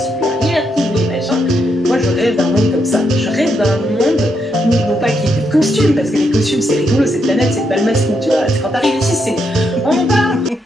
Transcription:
Already playing: kalimba C5 F5
0.05 kalimba F5
0.22 kalimba C4 G4 E5 A5, shekere
0.42 kalimba E5, shekere
0.59 kalimba E5
0.77 kalimba F3 D5, shekere
0.95 kalimba F3 A4, shekere
1.13 kalimba C5
1.31 kalimba C4 A#4, shekere
1.48 kalimba F4, shekere
1.67 kalimba A4
1.85 kalimba F4, shekere
2.03 kalimba A#4, shekere
2.21 kalimba A#4
2.39 kalimba F3 C4 A4 D5, shekere
2.56 kalimba A4, shekere
2.75 kalimba A4
2.92 kalimba A3 G4, shekere
3.10 kalimba A3 C5, shekere
3.28 kalimba E5
3.45 kalimba E4 D5, shekere
3.63 kalimba A4, shekere
3.83 kalimba C5
4.00 kalimba A4, shekere
4.18 kalimba D5, shekere
4.35 kalimba D5
4.53 kalimba E3 A3 C5 F5, shekere
4.72 kalimba C5, shekere
4.89 kalimba C5
5.07 kalimba D3 A#4, shekere
5.25 kalimba D3, shekere
5.43 kalimba A4
5.61 kalimba A3 G4, shekere
5.79 kalimba D4, shekere
5.98 kalimba F4
6.15 kalimba D4, shekere
6.33 kalimba G4, shekere
6.51 kalimba G4
6.69 kalimba D3 F4 A4 A#4, shekere
6.87 kalimba F4, shekere
7.05 kalimba F4
7.23 kalimba C4 E4, shekere
7.40 kalimba C4 E5, shekere
7.58 kalimba G5
7.76 kalimba G4 F5, shekere
7.94 kalimba C5, shekere
8.12 kalimba E5
8.30 kalimba C5, shekere
8.48 shekere
8.66 kalimba F5
8.84 kalimba C4 G4 E5 A5, shekere
9.01 kalimba E5, shekere
9.20 kalimba E5
9.37 kalimba F3 D5, shekere
9.55 kalimba F3 A4, shekere
9.73 kalimba C5
9.91 kalimba C4 A#4, shekere
10.09 kalimba F4, shekere
10.28 kalimba A4
10.46 kalimba F4, shekere

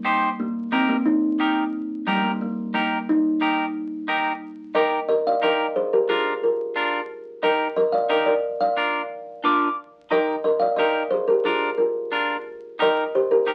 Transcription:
Already playing: kalimba A#3
0.05 clean electric guitar D#4 G4 C5
0.40 kalimba A#3
0.72 kalimba C4, clean electric guitar D#4 G4 A#4
0.89 kalimba A#3
1.06 kalimba D#4
1.40 clean electric guitar D#4 G4 A#4
2.07 kalimba G3, clean electric guitar D#4 G4 A#4
2.12 kalimba A#3
2.16 kalimba G3
2.24 kalimba A#3
2.41 kalimba A#3
2.74 kalimba A#3, clean electric guitar D#4 G4 A#4
3.09 kalimba D#4
3.41 clean electric guitar D#4 G4 A#4
4.08 clean electric guitar D#4 G4 A#4
4.75 clean electric guitar D#4 G4 A#4, kalimba A#4 D#5
5.09 kalimba A#4 D#5
5.27 kalimba D5 F5
5.42 clean electric guitar D#4 G4 A#4, kalimba A#4 D#5
5.76 kalimba G#4 C5
5.93 kalimba G4 A#4
6.09 clean electric guitar D4 F4 A#4, kalimba F4 G#4
6.43 kalimba F4 A#4
6.76 clean electric guitar D4 F4 A#4
7.43 clean electric guitar D#4 G4 A#4, kalimba A#4 D#5
7.76 kalimba A#4 D#5
7.92 kalimba D5 F5
8.09 clean electric guitar D#4 G4 A#4, kalimba A#4 D#5
8.26 kalimba A#4 D5
8.61 kalimba D5 F5
8.77 clean electric guitar D4 F4 A#4
9.44 clean electric guitar D4 F4 A#4 D6
10.11 clean electric guitar D#4 G4 A#4, kalimba A#4 D#5
10.44 kalimba A#4 D#5
10.60 kalimba D5 F5
10.76 clean electric guitar D#4 G4 A#4, kalimba A#4 D#5
11.11 kalimba G#4 C5
11.28 kalimba G4 A#4
11.44 clean electric guitar D4 F4 A#4, kalimba F4 G#4
11.78 kalimba F4 A#4
12.12 clean electric guitar D4 F4 A#4
12.79 clean electric guitar D#4 G4 A#4, kalimba A#4 D#5
13.15 kalimba G4 C5
13.31 kalimba G4 A#4
13.47 clean electric guitar D#4 G4 A#4

